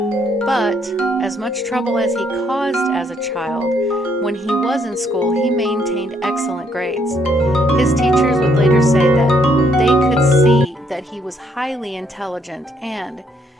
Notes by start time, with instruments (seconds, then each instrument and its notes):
Already playing: marimba G#3, vibraphone F#5
0.11 vibraphone C5 C#5
0.26 vibraphone A#4
0.41 vibraphone A#5, xylophone F6
0.56 vibraphone F4 C#5
0.85 vibraphone F#4
0.99 vibraphone C4 F#5, xylophone F6
1.43 vibraphone C5
1.57 vibraphone A#4
1.72 marimba A#3, vibraphone A#5
1.86 vibraphone C5 C#5
2.01 vibraphone A#4
2.16 vibraphone A#5, xylophone F6
2.30 vibraphone F4 C#5
2.60 vibraphone F#4
2.74 vibraphone C4 F#5, xylophone F6
3.17 vibraphone C5
3.32 vibraphone A#4
3.46 marimba A#3, vibraphone A#5
3.61 vibraphone C5
3.76 vibraphone G#4
3.90 vibraphone G#5, xylophone D#6
4.05 vibraphone F4 C5
4.34 vibraphone G#4
4.49 vibraphone C4 F5, xylophone D#6
4.63 xylophone F5
4.93 vibraphone A#4
5.07 vibraphone G#4
5.22 marimba A#3, vibraphone G#5
5.36 vibraphone C5
5.51 vibraphone G#4
5.65 vibraphone G#5, xylophone D#6
5.80 vibraphone F4 C5
6.09 vibraphone G#4
6.23 vibraphone C4 F5, xylophone D#6
6.38 xylophone F5
6.67 vibraphone A#4
6.82 vibraphone G#4
6.96 marimba A#3, vibraphone G#5
7.11 double bass section D#2, clarinet F#4, vibraphone C#5
7.25 vibraphone A#4 C5, xylophone C6
7.40 marimba C#3, clarinet F#4, vibraphone A#5
7.55 vibraphone C#5, xylophone D#6
7.69 marimba C4, vibraphone D#4, clarinet F#4, xylophone C#6
7.84 vibraphone C5
7.98 vibraphone F#4 F#5, clarinet F#4, xylophone F#5
8.13 vibraphone C4 C#5, xylophone D#6
8.28 vibraphone A#4, xylophone F#5
8.32 clarinet F#4
8.42 marimba C#3, vibraphone D#4 C5
8.57 vibraphone F#4 A#4
8.63 clarinet F#4
8.71 marimba A#3, vibraphone A#5
8.86 vibraphone C#5
8.93 clarinet F#4
9.00 vibraphone A#4 C5, xylophone C6
9.15 marimba C#3, vibraphone A#5
9.24 clarinet F#4
9.30 vibraphone C#5, xylophone D#6
9.44 marimba C4, vibraphone D#4, xylophone C#6
9.55 clarinet F#4
9.59 vibraphone C5
9.73 vibraphone F#4 F#5, xylophone F#5
9.85 vibraphone C4 C#5, clarinet F#4, xylophone D#6
10.02 vibraphone A#4, xylophone F#5
10.16 marimba C#3, vibraphone D#4 C5, clarinet F#4
10.32 vibraphone F#4 A#4
10.46 marimba A#3, vibraphone A#5
10.60 double bass section G#2, clarinet F#4, vibraphone G#4 C5